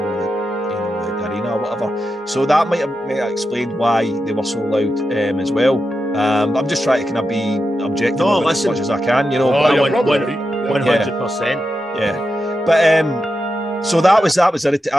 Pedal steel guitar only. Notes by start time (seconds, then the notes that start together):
3.61 C#5
4.53 F5
5.00 D#5
5.91 C#5
6.85 A#4
9.14 C5
9.63 C#5
10.08 D#5
10.53 F5
11.43 C#5
13.24 F5
14.18 F#5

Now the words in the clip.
know the you know the, the arena or whatever. So that might have, might have explained why they were so loud um, as well. Um, I'm just trying to kind of be objective no, listen, as much as I can, you know. Oh, one hundred percent. Yeah, but um, so that was that was it